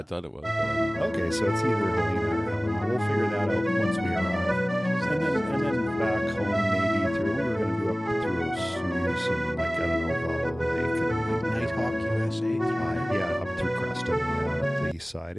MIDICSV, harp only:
0, 0, Header, 1, 2, 480
1, 0, Start_track
1, 0, Key_signature, 3, "major"
1, 0, Tempo, 338409
1, 630, Time_signature, 9, 3, 24, 8
1, 12149, Tempo, 335570
1, 21232, End_track
2, 0, Start_track
2, 0, Title_t, "Harp"
2, 0, Program_c, 0, 46
2, 628, Note_on_c, 0, 45, 56
2, 883, Note_on_c, 0, 57, 42
2, 885, Note_on_c, 0, 61, 39
2, 897, Note_on_c, 0, 64, 52
2, 1111, Note_off_c, 0, 57, 0
2, 1117, Note_on_c, 0, 57, 47
2, 1120, Note_off_c, 0, 61, 0
2, 1125, Note_off_c, 0, 64, 0
2, 1125, Note_on_c, 0, 61, 40
2, 1130, Note_on_c, 0, 64, 50
2, 1337, Note_on_c, 0, 40, 56
2, 1423, Note_off_c, 0, 45, 0
2, 1588, Note_off_c, 0, 57, 0
2, 1594, Note_on_c, 0, 57, 41
2, 1598, Note_off_c, 0, 61, 0
2, 1603, Note_off_c, 0, 64, 0
2, 1604, Note_on_c, 0, 61, 45
2, 1608, Note_on_c, 0, 64, 46
2, 1816, Note_off_c, 0, 57, 0
2, 1822, Note_on_c, 0, 57, 37
2, 1828, Note_off_c, 0, 61, 0
2, 1834, Note_off_c, 0, 64, 0
2, 1834, Note_on_c, 0, 61, 34
2, 1840, Note_on_c, 0, 64, 48
2, 2055, Note_on_c, 0, 45, 65
2, 2144, Note_off_c, 0, 40, 0
2, 2309, Note_off_c, 0, 57, 0
2, 2315, Note_on_c, 0, 57, 46
2, 2319, Note_off_c, 0, 61, 0
2, 2325, Note_off_c, 0, 64, 0
2, 2325, Note_on_c, 0, 61, 36
2, 2331, Note_on_c, 0, 64, 53
2, 2543, Note_off_c, 0, 57, 0
2, 2549, Note_on_c, 0, 57, 44
2, 2551, Note_off_c, 0, 61, 0
2, 2555, Note_off_c, 0, 64, 0
2, 2557, Note_on_c, 0, 61, 41
2, 2561, Note_on_c, 0, 64, 49
2, 2798, Note_on_c, 0, 44, 53
2, 2865, Note_off_c, 0, 45, 0
2, 2883, Note_off_c, 0, 57, 0
2, 3041, Note_on_c, 0, 56, 42
2, 3046, Note_on_c, 0, 59, 41
2, 3049, Note_off_c, 0, 64, 0
2, 3054, Note_on_c, 0, 64, 52
2, 3264, Note_off_c, 0, 56, 0
2, 3280, Note_off_c, 0, 59, 0
2, 3281, Note_on_c, 0, 56, 52
2, 3286, Note_on_c, 0, 59, 42
2, 3287, Note_off_c, 0, 64, 0
2, 3292, Note_on_c, 0, 64, 48
2, 3484, Note_off_c, 0, 44, 0
2, 3501, Note_on_c, 0, 44, 63
2, 3741, Note_off_c, 0, 56, 0
2, 3755, Note_on_c, 0, 56, 42
2, 3760, Note_off_c, 0, 59, 0
2, 3761, Note_off_c, 0, 64, 0
2, 3765, Note_on_c, 0, 59, 45
2, 3767, Note_on_c, 0, 64, 48
2, 3964, Note_off_c, 0, 56, 0
2, 3978, Note_off_c, 0, 59, 0
2, 3981, Note_on_c, 0, 56, 48
2, 3984, Note_on_c, 0, 59, 39
2, 3991, Note_off_c, 0, 64, 0
2, 3996, Note_on_c, 0, 64, 42
2, 4200, Note_off_c, 0, 44, 0
2, 4217, Note_on_c, 0, 44, 61
2, 4459, Note_off_c, 0, 56, 0
2, 4476, Note_on_c, 0, 56, 42
2, 4479, Note_off_c, 0, 59, 0
2, 4485, Note_on_c, 0, 59, 39
2, 4487, Note_off_c, 0, 64, 0
2, 4493, Note_on_c, 0, 64, 50
2, 4699, Note_off_c, 0, 56, 0
2, 4713, Note_off_c, 0, 59, 0
2, 4716, Note_on_c, 0, 56, 44
2, 4719, Note_on_c, 0, 59, 40
2, 4728, Note_off_c, 0, 64, 0
2, 4734, Note_on_c, 0, 64, 56
2, 4953, Note_on_c, 0, 47, 54
2, 5029, Note_off_c, 0, 44, 0
2, 5029, Note_off_c, 0, 56, 0
2, 5207, Note_on_c, 0, 54, 44
2, 5208, Note_off_c, 0, 59, 0
2, 5214, Note_on_c, 0, 59, 46
2, 5222, Note_on_c, 0, 62, 43
2, 5307, Note_off_c, 0, 61, 0
2, 5431, Note_off_c, 0, 54, 0
2, 5447, Note_off_c, 0, 59, 0
2, 5448, Note_on_c, 0, 54, 46
2, 5452, Note_on_c, 0, 59, 38
2, 5456, Note_off_c, 0, 62, 0
2, 5461, Note_on_c, 0, 62, 45
2, 5673, Note_on_c, 0, 42, 58
2, 5750, Note_off_c, 0, 47, 0
2, 5923, Note_off_c, 0, 54, 0
2, 5940, Note_on_c, 0, 54, 50
2, 5946, Note_off_c, 0, 59, 0
2, 5951, Note_on_c, 0, 59, 46
2, 5957, Note_off_c, 0, 62, 0
2, 5963, Note_on_c, 0, 62, 54
2, 6144, Note_off_c, 0, 54, 0
2, 6161, Note_off_c, 0, 59, 0
2, 6161, Note_on_c, 0, 54, 45
2, 6167, Note_on_c, 0, 59, 43
2, 6172, Note_off_c, 0, 62, 0
2, 6177, Note_on_c, 0, 62, 51
2, 6388, Note_on_c, 0, 47, 59
2, 6471, Note_off_c, 0, 42, 0
2, 6636, Note_off_c, 0, 54, 0
2, 6649, Note_on_c, 0, 54, 47
2, 6655, Note_off_c, 0, 62, 0
2, 6657, Note_off_c, 0, 59, 0
2, 6661, Note_on_c, 0, 62, 52
2, 6663, Note_on_c, 0, 59, 44
2, 6860, Note_off_c, 0, 54, 0
2, 6875, Note_off_c, 0, 59, 0
2, 6877, Note_on_c, 0, 54, 44
2, 6881, Note_on_c, 0, 59, 46
2, 6886, Note_off_c, 0, 62, 0
2, 6892, Note_on_c, 0, 62, 51
2, 7109, Note_on_c, 0, 40, 56
2, 7191, Note_off_c, 0, 47, 0
2, 7191, Note_off_c, 0, 54, 0
2, 7371, Note_off_c, 0, 59, 0
2, 7375, Note_on_c, 0, 56, 42
2, 7377, Note_on_c, 0, 59, 40
2, 7383, Note_off_c, 0, 64, 0
2, 7389, Note_on_c, 0, 64, 45
2, 7583, Note_off_c, 0, 56, 0
2, 7598, Note_off_c, 0, 59, 0
2, 7598, Note_on_c, 0, 56, 50
2, 7604, Note_on_c, 0, 59, 39
2, 7607, Note_off_c, 0, 64, 0
2, 7613, Note_on_c, 0, 64, 51
2, 7839, Note_on_c, 0, 47, 57
2, 8058, Note_off_c, 0, 56, 0
2, 8063, Note_on_c, 0, 56, 46
2, 8099, Note_off_c, 0, 59, 0
2, 8104, Note_on_c, 0, 59, 41
2, 8139, Note_off_c, 0, 64, 0
2, 8145, Note_on_c, 0, 64, 49
2, 8297, Note_off_c, 0, 56, 0
2, 8309, Note_on_c, 0, 56, 38
2, 8316, Note_off_c, 0, 64, 0
2, 8319, Note_off_c, 0, 59, 0
2, 8321, Note_on_c, 0, 64, 50
2, 8324, Note_on_c, 0, 59, 37
2, 8536, Note_off_c, 0, 40, 0
2, 8553, Note_on_c, 0, 40, 52
2, 8804, Note_off_c, 0, 56, 0
2, 8818, Note_on_c, 0, 56, 47
2, 8821, Note_off_c, 0, 59, 0
2, 8827, Note_on_c, 0, 59, 37
2, 8828, Note_off_c, 0, 64, 0
2, 8834, Note_on_c, 0, 64, 48
2, 9036, Note_off_c, 0, 56, 0
2, 9050, Note_on_c, 0, 56, 50
2, 9056, Note_off_c, 0, 59, 0
2, 9058, Note_off_c, 0, 64, 0
2, 9062, Note_on_c, 0, 59, 38
2, 9063, Note_on_c, 0, 64, 47
2, 9286, Note_on_c, 0, 45, 49
2, 9350, Note_off_c, 0, 40, 0
2, 9350, Note_off_c, 0, 47, 0
2, 9350, Note_off_c, 0, 56, 0
2, 9518, Note_on_c, 0, 57, 38
2, 9547, Note_on_c, 0, 61, 39
2, 9570, Note_off_c, 0, 64, 0
2, 9575, Note_on_c, 0, 64, 49
2, 9632, Note_off_c, 0, 62, 0
2, 9771, Note_off_c, 0, 57, 0
2, 9775, Note_off_c, 0, 61, 0
2, 9777, Note_on_c, 0, 57, 47
2, 9781, Note_on_c, 0, 61, 36
2, 9782, Note_off_c, 0, 64, 0
2, 9788, Note_on_c, 0, 64, 49
2, 9994, Note_on_c, 0, 40, 59
2, 10069, Note_off_c, 0, 45, 0
2, 10244, Note_off_c, 0, 57, 0
2, 10250, Note_on_c, 0, 57, 46
2, 10254, Note_off_c, 0, 61, 0
2, 10257, Note_off_c, 0, 64, 0
2, 10259, Note_on_c, 0, 61, 40
2, 10263, Note_on_c, 0, 64, 48
2, 10470, Note_off_c, 0, 57, 0
2, 10475, Note_on_c, 0, 57, 49
2, 10484, Note_off_c, 0, 61, 0
2, 10489, Note_on_c, 0, 61, 37
2, 10490, Note_off_c, 0, 64, 0
2, 10496, Note_on_c, 0, 64, 43
2, 10708, Note_on_c, 0, 45, 52
2, 10787, Note_off_c, 0, 40, 0
2, 10967, Note_off_c, 0, 57, 0
2, 10973, Note_on_c, 0, 57, 50
2, 10976, Note_off_c, 0, 61, 0
2, 10980, Note_off_c, 0, 64, 0
2, 10982, Note_on_c, 0, 61, 39
2, 10986, Note_on_c, 0, 64, 47
2, 11190, Note_off_c, 0, 57, 0
2, 11195, Note_on_c, 0, 57, 50
2, 11196, Note_off_c, 0, 61, 0
2, 11202, Note_on_c, 0, 61, 44
2, 11203, Note_off_c, 0, 64, 0
2, 11209, Note_on_c, 0, 64, 48
2, 11437, Note_on_c, 0, 47, 54
2, 11505, Note_off_c, 0, 45, 0
2, 11691, Note_off_c, 0, 59, 0
2, 11697, Note_on_c, 0, 59, 46
2, 11712, Note_on_c, 0, 62, 41
2, 11713, Note_on_c, 0, 66, 49
2, 11797, Note_off_c, 0, 61, 0
2, 11912, Note_off_c, 0, 59, 0
2, 11917, Note_on_c, 0, 59, 50
2, 11922, Note_off_c, 0, 62, 0
2, 11926, Note_off_c, 0, 66, 0
2, 11927, Note_on_c, 0, 62, 38
2, 11932, Note_on_c, 0, 66, 52
2, 12153, Note_on_c, 0, 42, 58
2, 12222, Note_off_c, 0, 47, 0
2, 12409, Note_off_c, 0, 59, 0
2, 12414, Note_off_c, 0, 62, 0
2, 12414, Note_on_c, 0, 59, 44
2, 12420, Note_on_c, 0, 62, 42
2, 12424, Note_off_c, 0, 66, 0
2, 12430, Note_on_c, 0, 66, 47
2, 12631, Note_off_c, 0, 59, 0
2, 12637, Note_on_c, 0, 59, 46
2, 12640, Note_off_c, 0, 62, 0
2, 12644, Note_off_c, 0, 66, 0
2, 12646, Note_on_c, 0, 62, 39
2, 12650, Note_on_c, 0, 66, 51
2, 12886, Note_on_c, 0, 47, 54
2, 12945, Note_off_c, 0, 42, 0
2, 13137, Note_off_c, 0, 59, 0
2, 13141, Note_off_c, 0, 62, 0
2, 13143, Note_on_c, 0, 59, 47
2, 13146, Note_on_c, 0, 62, 36
2, 13155, Note_off_c, 0, 66, 0
2, 13160, Note_on_c, 0, 66, 46
2, 13374, Note_off_c, 0, 59, 0
2, 13378, Note_off_c, 0, 62, 0
2, 13380, Note_on_c, 0, 59, 43
2, 13384, Note_on_c, 0, 62, 42
2, 13391, Note_off_c, 0, 66, 0
2, 13397, Note_on_c, 0, 66, 48
2, 13607, Note_on_c, 0, 40, 59
2, 13668, Note_off_c, 0, 47, 0
2, 13862, Note_off_c, 0, 59, 0
2, 13867, Note_on_c, 0, 59, 48
2, 13871, Note_off_c, 0, 64, 0
2, 13877, Note_on_c, 0, 64, 44
2, 13887, Note_on_c, 0, 68, 51
2, 13973, Note_off_c, 0, 57, 0
2, 14091, Note_off_c, 0, 59, 0
2, 14097, Note_on_c, 0, 59, 46
2, 14099, Note_off_c, 0, 64, 0
2, 14105, Note_on_c, 0, 64, 44
2, 14107, Note_off_c, 0, 68, 0
2, 14112, Note_on_c, 0, 68, 55
2, 14332, Note_on_c, 0, 47, 62
2, 14585, Note_off_c, 0, 59, 0
2, 14591, Note_on_c, 0, 59, 40
2, 14594, Note_off_c, 0, 64, 0
2, 14599, Note_on_c, 0, 64, 42
2, 14603, Note_off_c, 0, 68, 0
2, 14608, Note_on_c, 0, 68, 49
2, 14811, Note_off_c, 0, 59, 0
2, 14817, Note_on_c, 0, 59, 50
2, 14824, Note_off_c, 0, 64, 0
2, 14829, Note_off_c, 0, 68, 0
2, 14830, Note_on_c, 0, 64, 43
2, 14834, Note_on_c, 0, 68, 50
2, 15032, Note_off_c, 0, 40, 0
2, 15049, Note_on_c, 0, 40, 56
2, 15295, Note_off_c, 0, 59, 0
2, 15300, Note_on_c, 0, 59, 45
2, 15301, Note_off_c, 0, 64, 0
2, 15307, Note_on_c, 0, 64, 40
2, 15314, Note_off_c, 0, 68, 0
2, 15320, Note_on_c, 0, 68, 47
2, 15528, Note_off_c, 0, 59, 0
2, 15534, Note_on_c, 0, 59, 46
2, 15538, Note_off_c, 0, 64, 0
2, 15539, Note_off_c, 0, 68, 0
2, 15543, Note_on_c, 0, 64, 39
2, 15545, Note_on_c, 0, 68, 48
2, 15752, Note_on_c, 0, 45, 51
2, 15832, Note_off_c, 0, 40, 0
2, 15832, Note_off_c, 0, 47, 0
2, 15837, Note_off_c, 0, 68, 0
2, 16017, Note_on_c, 0, 57, 39
2, 16028, Note_off_c, 0, 64, 0
2, 16029, Note_on_c, 0, 61, 43
2, 16034, Note_on_c, 0, 64, 48
2, 16114, Note_off_c, 0, 62, 0
2, 16221, Note_off_c, 0, 57, 0
2, 16227, Note_on_c, 0, 57, 44
2, 16235, Note_off_c, 0, 61, 0
2, 16238, Note_off_c, 0, 64, 0
2, 16241, Note_on_c, 0, 61, 42
2, 16243, Note_on_c, 0, 64, 53
2, 16471, Note_on_c, 0, 40, 60
2, 16552, Note_off_c, 0, 45, 0
2, 16717, Note_off_c, 0, 57, 0
2, 16723, Note_on_c, 0, 57, 43
2, 16727, Note_off_c, 0, 61, 0
2, 16732, Note_on_c, 0, 61, 46
2, 16734, Note_off_c, 0, 64, 0
2, 16740, Note_on_c, 0, 64, 56
2, 16883, Note_off_c, 0, 66, 0
2, 16949, Note_off_c, 0, 57, 0
2, 16953, Note_off_c, 0, 61, 0
2, 16954, Note_on_c, 0, 57, 43
2, 16959, Note_on_c, 0, 61, 42
2, 16964, Note_off_c, 0, 64, 0
2, 16970, Note_on_c, 0, 64, 40
2, 17188, Note_on_c, 0, 45, 59
2, 17272, Note_off_c, 0, 40, 0
2, 17443, Note_off_c, 0, 57, 0
2, 17448, Note_on_c, 0, 57, 43
2, 17451, Note_off_c, 0, 61, 0
2, 17457, Note_on_c, 0, 61, 37
2, 17462, Note_off_c, 0, 64, 0
2, 17468, Note_on_c, 0, 64, 54
2, 17679, Note_off_c, 0, 57, 0
2, 17684, Note_on_c, 0, 57, 48
2, 17690, Note_off_c, 0, 61, 0
2, 17696, Note_on_c, 0, 61, 41
2, 17698, Note_off_c, 0, 64, 0
2, 17704, Note_on_c, 0, 64, 45
2, 17922, Note_on_c, 0, 47, 52
2, 17992, Note_off_c, 0, 45, 0
2, 18176, Note_off_c, 0, 59, 0
2, 18182, Note_on_c, 0, 59, 44
2, 18185, Note_on_c, 0, 62, 40
2, 18191, Note_on_c, 0, 66, 47
2, 18271, Note_off_c, 0, 61, 0
2, 18403, Note_off_c, 0, 59, 0
2, 18409, Note_on_c, 0, 59, 43
2, 18410, Note_off_c, 0, 62, 0
2, 18416, Note_off_c, 0, 66, 0
2, 18416, Note_on_c, 0, 62, 40
2, 18422, Note_on_c, 0, 66, 58
2, 18636, Note_on_c, 0, 42, 50
2, 18711, Note_off_c, 0, 47, 0
2, 18889, Note_off_c, 0, 59, 0
2, 18895, Note_on_c, 0, 59, 51
2, 18898, Note_off_c, 0, 62, 0
2, 18902, Note_off_c, 0, 66, 0
2, 18904, Note_on_c, 0, 62, 43
2, 18908, Note_on_c, 0, 66, 54
2, 19114, Note_off_c, 0, 59, 0
2, 19120, Note_on_c, 0, 59, 43
2, 19126, Note_off_c, 0, 62, 0
2, 19127, Note_off_c, 0, 66, 0
2, 19132, Note_on_c, 0, 62, 37
2, 19133, Note_on_c, 0, 66, 46
2, 19355, Note_on_c, 0, 47, 67
2, 19429, Note_off_c, 0, 42, 0
2, 19615, Note_off_c, 0, 59, 0
2, 19621, Note_on_c, 0, 59, 48
2, 19628, Note_off_c, 0, 66, 0
2, 19629, Note_off_c, 0, 62, 0
2, 19634, Note_on_c, 0, 62, 41
2, 19634, Note_on_c, 0, 66, 54
2, 19836, Note_off_c, 0, 59, 0
2, 19841, Note_on_c, 0, 59, 44
2, 19842, Note_off_c, 0, 62, 0
2, 19847, Note_off_c, 0, 66, 0
2, 19848, Note_on_c, 0, 62, 43
2, 19853, Note_on_c, 0, 66, 51
2, 20081, Note_on_c, 0, 49, 61
2, 20147, Note_off_c, 0, 47, 0
2, 20167, Note_off_c, 0, 62, 0
2, 20331, Note_off_c, 0, 57, 0
2, 20337, Note_on_c, 0, 57, 51
2, 20341, Note_on_c, 0, 61, 42
2, 20348, Note_off_c, 0, 66, 0
2, 20354, Note_on_c, 0, 66, 50
2, 20561, Note_off_c, 0, 57, 0
2, 20566, Note_on_c, 0, 57, 49
2, 20567, Note_off_c, 0, 61, 0
2, 20573, Note_off_c, 0, 66, 0
2, 20573, Note_on_c, 0, 61, 42
2, 20579, Note_on_c, 0, 66, 53
2, 20779, Note_off_c, 0, 49, 0
2, 20796, Note_on_c, 0, 49, 60
2, 21052, Note_off_c, 0, 57, 0
2, 21056, Note_off_c, 0, 61, 0
2, 21057, Note_on_c, 0, 57, 42
2, 21061, Note_on_c, 0, 61, 46
2, 21065, Note_off_c, 0, 66, 0
2, 21071, Note_on_c, 0, 66, 47
2, 21232, Note_off_c, 0, 49, 0
2, 21232, Note_off_c, 0, 57, 0
2, 21232, Note_off_c, 0, 59, 0
2, 21232, Note_off_c, 0, 61, 0
2, 21232, Note_off_c, 0, 64, 0
2, 21232, Note_off_c, 0, 66, 0
2, 21232, End_track
0, 0, End_of_file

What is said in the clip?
I thought it was, but I don't. Okay, so it's either Helena or Helena. We'll figure that out once we arrive, Jesus, and then and then toughie. back home maybe through. We were going to do up through Osoyoos and like I don't know Valo Lake and Like Nighthawk USA through Uh, there. yeah, up through Creston, yeah, and up the east side.